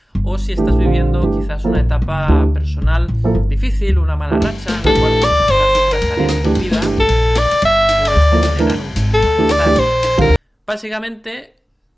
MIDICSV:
0, 0, Header, 1, 6, 480
1, 0, Start_track
1, 0, Tempo, 266785
1, 281, Time_signature, 4, 2, 24, 8
1, 18638, End_track
2, 0, Start_track
2, 0, Title_t, "Soprano saxophone"
2, 0, Program_c, 0, 64
2, 8756, Note_on_c, 0, 69, 84
2, 9435, Note_on_c, 0, 74, 106
2, 9462, Note_off_c, 0, 69, 0
2, 9911, Note_on_c, 0, 72, 90
2, 9938, Note_off_c, 0, 74, 0
2, 10667, Note_on_c, 0, 70, 72
2, 10694, Note_off_c, 0, 72, 0
2, 11615, Note_off_c, 0, 70, 0
2, 12596, Note_on_c, 0, 69, 73
2, 13290, Note_on_c, 0, 74, 89
2, 13317, Note_off_c, 0, 69, 0
2, 13745, Note_off_c, 0, 74, 0
2, 13769, Note_on_c, 0, 76, 98
2, 14542, Note_on_c, 0, 74, 84
2, 14569, Note_off_c, 0, 76, 0
2, 15475, Note_off_c, 0, 74, 0
2, 16442, Note_on_c, 0, 69, 74
2, 17130, Note_on_c, 0, 74, 88
2, 17157, Note_off_c, 0, 69, 0
2, 17614, Note_on_c, 0, 72, 77
2, 17641, Note_off_c, 0, 74, 0
2, 18355, Note_off_c, 0, 72, 0
2, 18382, Note_on_c, 0, 70, 87
2, 18638, Note_off_c, 0, 70, 0
2, 18638, End_track
3, 0, Start_track
3, 0, Title_t, "Grand piano"
3, 0, Program_c, 1, 0
3, 1026, Note_on_c, 1, 52, 58
3, 1036, Note_on_c, 1, 57, 56
3, 1046, Note_on_c, 1, 62, 51
3, 1051, Note_on_c, 1, 67, 67
3, 1487, Note_off_c, 1, 52, 0
3, 1492, Note_off_c, 1, 57, 0
3, 1497, Note_off_c, 1, 62, 0
3, 1499, Note_off_c, 1, 67, 0
3, 1524, Note_on_c, 1, 55, 52
3, 1526, Note_on_c, 1, 50, 58
3, 1539, Note_on_c, 1, 60, 51
3, 1543, Note_on_c, 1, 65, 61
3, 2159, Note_off_c, 1, 55, 0
3, 2160, Note_off_c, 1, 50, 0
3, 2167, Note_off_c, 1, 60, 0
3, 2169, Note_off_c, 1, 65, 0
3, 2196, Note_on_c, 1, 52, 58
3, 2203, Note_on_c, 1, 57, 46
3, 2208, Note_on_c, 1, 62, 51
3, 2217, Note_on_c, 1, 67, 61
3, 2454, Note_off_c, 1, 52, 0
3, 2458, Note_off_c, 1, 57, 0
3, 2460, Note_off_c, 1, 62, 0
3, 2465, Note_off_c, 1, 67, 0
3, 2952, Note_on_c, 1, 53, 58
3, 2961, Note_on_c, 1, 58, 55
3, 2966, Note_on_c, 1, 64, 50
3, 2976, Note_on_c, 1, 69, 62
3, 3132, Note_off_c, 1, 53, 0
3, 3137, Note_off_c, 1, 58, 0
3, 3139, Note_off_c, 1, 64, 0
3, 3144, Note_off_c, 1, 69, 0
3, 4105, Note_on_c, 1, 52, 60
3, 4112, Note_on_c, 1, 57, 51
3, 4121, Note_on_c, 1, 62, 53
3, 4125, Note_on_c, 1, 67, 59
3, 4368, Note_off_c, 1, 52, 0
3, 4372, Note_off_c, 1, 57, 0
3, 4376, Note_off_c, 1, 62, 0
3, 4378, Note_off_c, 1, 67, 0
3, 5829, Note_on_c, 1, 53, 62
3, 5837, Note_on_c, 1, 58, 52
3, 5843, Note_on_c, 1, 64, 52
3, 5853, Note_on_c, 1, 69, 73
3, 6010, Note_off_c, 1, 53, 0
3, 6014, Note_off_c, 1, 58, 0
3, 6017, Note_off_c, 1, 64, 0
3, 6022, Note_off_c, 1, 69, 0
3, 7749, Note_on_c, 1, 52, 56
3, 7756, Note_on_c, 1, 57, 65
3, 7762, Note_on_c, 1, 62, 54
3, 7763, Note_on_c, 1, 67, 67
3, 7930, Note_off_c, 1, 52, 0
3, 7934, Note_off_c, 1, 57, 0
3, 7937, Note_off_c, 1, 62, 0
3, 7937, Note_off_c, 1, 67, 0
3, 8714, Note_on_c, 1, 52, 63
3, 8716, Note_on_c, 1, 57, 49
3, 8727, Note_on_c, 1, 62, 49
3, 8732, Note_on_c, 1, 67, 65
3, 9353, Note_off_c, 1, 52, 0
3, 9354, Note_off_c, 1, 57, 0
3, 9360, Note_off_c, 1, 62, 0
3, 9362, Note_off_c, 1, 67, 0
3, 11106, Note_on_c, 1, 50, 65
3, 11118, Note_on_c, 1, 55, 48
3, 11127, Note_on_c, 1, 60, 56
3, 11135, Note_on_c, 1, 65, 60
3, 11289, Note_off_c, 1, 50, 0
3, 11295, Note_off_c, 1, 55, 0
3, 11300, Note_off_c, 1, 60, 0
3, 11304, Note_off_c, 1, 65, 0
3, 11585, Note_on_c, 1, 52, 66
3, 11596, Note_on_c, 1, 57, 60
3, 11603, Note_on_c, 1, 62, 69
3, 11608, Note_on_c, 1, 67, 68
3, 11769, Note_off_c, 1, 52, 0
3, 11775, Note_off_c, 1, 57, 0
3, 11778, Note_off_c, 1, 62, 0
3, 11780, Note_off_c, 1, 67, 0
3, 12255, Note_on_c, 1, 52, 52
3, 12263, Note_on_c, 1, 57, 45
3, 12278, Note_on_c, 1, 62, 52
3, 12280, Note_on_c, 1, 67, 62
3, 12524, Note_off_c, 1, 52, 0
3, 12528, Note_off_c, 1, 57, 0
3, 12535, Note_off_c, 1, 62, 0
3, 12536, Note_off_c, 1, 67, 0
3, 14963, Note_on_c, 1, 53, 60
3, 14975, Note_on_c, 1, 58, 56
3, 14980, Note_on_c, 1, 64, 50
3, 14983, Note_on_c, 1, 69, 55
3, 15139, Note_off_c, 1, 53, 0
3, 15145, Note_off_c, 1, 58, 0
3, 15148, Note_off_c, 1, 64, 0
3, 15150, Note_off_c, 1, 69, 0
3, 15452, Note_on_c, 1, 52, 73
3, 15461, Note_on_c, 1, 57, 64
3, 15468, Note_on_c, 1, 62, 63
3, 15477, Note_on_c, 1, 70, 79
3, 15624, Note_off_c, 1, 52, 0
3, 15628, Note_off_c, 1, 57, 0
3, 15632, Note_off_c, 1, 62, 0
3, 15637, Note_off_c, 1, 70, 0
3, 16878, Note_on_c, 1, 52, 58
3, 16879, Note_on_c, 1, 57, 52
3, 16891, Note_on_c, 1, 62, 53
3, 16897, Note_on_c, 1, 67, 61
3, 17058, Note_off_c, 1, 52, 0
3, 17058, Note_off_c, 1, 57, 0
3, 17064, Note_off_c, 1, 62, 0
3, 17067, Note_off_c, 1, 67, 0
3, 17365, Note_on_c, 1, 52, 64
3, 17370, Note_on_c, 1, 57, 60
3, 17378, Note_on_c, 1, 62, 59
3, 17385, Note_on_c, 1, 67, 79
3, 17541, Note_off_c, 1, 52, 0
3, 17544, Note_off_c, 1, 57, 0
3, 17548, Note_off_c, 1, 62, 0
3, 17551, Note_off_c, 1, 67, 0
3, 18308, Note_on_c, 1, 55, 68
3, 18311, Note_on_c, 1, 50, 71
3, 18320, Note_on_c, 1, 60, 64
3, 18323, Note_on_c, 1, 65, 76
3, 18493, Note_off_c, 1, 55, 0
3, 18495, Note_off_c, 1, 50, 0
3, 18499, Note_off_c, 1, 60, 0
3, 18501, Note_off_c, 1, 65, 0
3, 18638, End_track
4, 0, Start_track
4, 0, Title_t, "Upright bass"
4, 0, Program_c, 2, 32
4, 270, Note_on_c, 2, 31, 75
4, 1186, Note_off_c, 2, 31, 0
4, 1224, Note_on_c, 2, 34, 65
4, 2142, Note_off_c, 2, 34, 0
4, 2191, Note_on_c, 2, 31, 70
4, 3106, Note_off_c, 2, 31, 0
4, 3150, Note_on_c, 2, 34, 75
4, 3599, Note_off_c, 2, 34, 0
4, 3632, Note_on_c, 2, 30, 78
4, 4080, Note_off_c, 2, 30, 0
4, 4107, Note_on_c, 2, 38, 76
4, 5023, Note_off_c, 2, 38, 0
4, 5071, Note_on_c, 2, 34, 76
4, 5520, Note_off_c, 2, 34, 0
4, 5548, Note_on_c, 2, 33, 80
4, 5998, Note_off_c, 2, 33, 0
4, 6025, Note_on_c, 2, 31, 77
4, 6942, Note_off_c, 2, 31, 0
4, 6991, Note_on_c, 2, 38, 69
4, 7906, Note_off_c, 2, 38, 0
4, 7951, Note_on_c, 2, 31, 79
4, 8866, Note_off_c, 2, 31, 0
4, 8903, Note_on_c, 2, 34, 74
4, 9504, Note_off_c, 2, 34, 0
4, 9547, Note_on_c, 2, 38, 59
4, 9700, Note_off_c, 2, 38, 0
4, 9709, Note_on_c, 2, 33, 63
4, 9858, Note_off_c, 2, 33, 0
4, 9868, Note_on_c, 2, 31, 79
4, 10785, Note_off_c, 2, 31, 0
4, 10829, Note_on_c, 2, 38, 76
4, 11746, Note_off_c, 2, 38, 0
4, 11804, Note_on_c, 2, 31, 79
4, 12714, Note_off_c, 2, 31, 0
4, 12744, Note_on_c, 2, 34, 70
4, 13464, Note_off_c, 2, 34, 0
4, 13716, Note_on_c, 2, 31, 82
4, 14631, Note_off_c, 2, 31, 0
4, 14677, Note_on_c, 2, 38, 80
4, 15591, Note_off_c, 2, 38, 0
4, 15645, Note_on_c, 2, 31, 73
4, 16090, Note_off_c, 2, 31, 0
4, 16119, Note_on_c, 2, 32, 76
4, 16567, Note_off_c, 2, 32, 0
4, 16602, Note_on_c, 2, 38, 75
4, 17515, Note_off_c, 2, 38, 0
4, 17556, Note_on_c, 2, 34, 70
4, 18472, Note_off_c, 2, 34, 0
4, 18516, Note_on_c, 2, 38, 85
4, 18638, Note_off_c, 2, 38, 0
4, 18638, End_track
5, 0, Start_track
5, 0, Title_t, "Muted upright bass strokes"
5, 13528, Note_on_c, 9, 29, 39
5, 13708, Note_off_c, 9, 29, 0
5, 18638, End_track
6, 0, Start_track
6, 0, Title_t, "Drums"
6, 7946, Note_on_c, 9, 51, 52
6, 8126, Note_off_c, 9, 51, 0
6, 8420, Note_on_c, 9, 44, 56
6, 8420, Note_on_c, 9, 51, 58
6, 8429, Note_on_c, 9, 38, 33
6, 8600, Note_off_c, 9, 44, 0
6, 8600, Note_off_c, 9, 51, 0
6, 8609, Note_off_c, 9, 38, 0
6, 8706, Note_on_c, 9, 51, 39
6, 8718, Note_on_c, 9, 36, 52
6, 8886, Note_off_c, 9, 51, 0
6, 8898, Note_off_c, 9, 36, 0
6, 8911, Note_on_c, 9, 51, 54
6, 9090, Note_off_c, 9, 51, 0
6, 9381, Note_on_c, 9, 44, 55
6, 9381, Note_on_c, 9, 51, 60
6, 9390, Note_on_c, 9, 37, 62
6, 9561, Note_off_c, 9, 44, 0
6, 9561, Note_off_c, 9, 51, 0
6, 9570, Note_off_c, 9, 37, 0
6, 9858, Note_on_c, 9, 51, 58
6, 10038, Note_off_c, 9, 51, 0
6, 10339, Note_on_c, 9, 44, 51
6, 10339, Note_on_c, 9, 51, 65
6, 10519, Note_off_c, 9, 44, 0
6, 10519, Note_off_c, 9, 51, 0
6, 10633, Note_on_c, 9, 51, 43
6, 10813, Note_off_c, 9, 51, 0
6, 10823, Note_on_c, 9, 51, 55
6, 11002, Note_off_c, 9, 51, 0
6, 11305, Note_on_c, 9, 44, 55
6, 11305, Note_on_c, 9, 51, 56
6, 11314, Note_on_c, 9, 37, 59
6, 11485, Note_off_c, 9, 44, 0
6, 11485, Note_off_c, 9, 51, 0
6, 11494, Note_off_c, 9, 37, 0
6, 11590, Note_on_c, 9, 51, 41
6, 11770, Note_off_c, 9, 51, 0
6, 11785, Note_on_c, 9, 51, 55
6, 11965, Note_off_c, 9, 51, 0
6, 12080, Note_on_c, 9, 38, 51
6, 12260, Note_off_c, 9, 38, 0
6, 12267, Note_on_c, 9, 44, 57
6, 12267, Note_on_c, 9, 51, 60
6, 12447, Note_off_c, 9, 44, 0
6, 12447, Note_off_c, 9, 51, 0
6, 12562, Note_on_c, 9, 36, 45
6, 12742, Note_off_c, 9, 36, 0
6, 12749, Note_on_c, 9, 51, 54
6, 12929, Note_off_c, 9, 51, 0
6, 13227, Note_on_c, 9, 44, 61
6, 13227, Note_on_c, 9, 51, 64
6, 13236, Note_on_c, 9, 37, 60
6, 13407, Note_off_c, 9, 44, 0
6, 13407, Note_off_c, 9, 51, 0
6, 13416, Note_off_c, 9, 37, 0
6, 13514, Note_on_c, 9, 51, 44
6, 13694, Note_off_c, 9, 51, 0
6, 13705, Note_on_c, 9, 51, 56
6, 13884, Note_off_c, 9, 51, 0
6, 14186, Note_on_c, 9, 44, 57
6, 14186, Note_on_c, 9, 51, 65
6, 14366, Note_off_c, 9, 44, 0
6, 14366, Note_off_c, 9, 51, 0
6, 14484, Note_on_c, 9, 51, 65
6, 14663, Note_off_c, 9, 51, 0
6, 15159, Note_on_c, 9, 44, 51
6, 15159, Note_on_c, 9, 51, 64
6, 15168, Note_on_c, 9, 37, 61
6, 15339, Note_off_c, 9, 44, 0
6, 15339, Note_off_c, 9, 51, 0
6, 15348, Note_off_c, 9, 37, 0
6, 15445, Note_on_c, 9, 51, 43
6, 15624, Note_off_c, 9, 51, 0
6, 15643, Note_on_c, 9, 51, 59
6, 15823, Note_off_c, 9, 51, 0
6, 16116, Note_on_c, 9, 44, 64
6, 16116, Note_on_c, 9, 51, 61
6, 16296, Note_off_c, 9, 44, 0
6, 16296, Note_off_c, 9, 51, 0
6, 16593, Note_on_c, 9, 51, 52
6, 16773, Note_off_c, 9, 51, 0
6, 17074, Note_on_c, 9, 44, 55
6, 17074, Note_on_c, 9, 51, 66
6, 17083, Note_on_c, 9, 37, 56
6, 17254, Note_off_c, 9, 44, 0
6, 17254, Note_off_c, 9, 51, 0
6, 17263, Note_off_c, 9, 37, 0
6, 17555, Note_on_c, 9, 51, 56
6, 17735, Note_off_c, 9, 51, 0
6, 18040, Note_on_c, 9, 44, 61
6, 18040, Note_on_c, 9, 51, 65
6, 18220, Note_off_c, 9, 44, 0
6, 18220, Note_off_c, 9, 51, 0
6, 18322, Note_on_c, 9, 51, 69
6, 18325, Note_on_c, 9, 36, 72
6, 18502, Note_off_c, 9, 51, 0
6, 18505, Note_off_c, 9, 36, 0
6, 18638, End_track
0, 0, End_of_file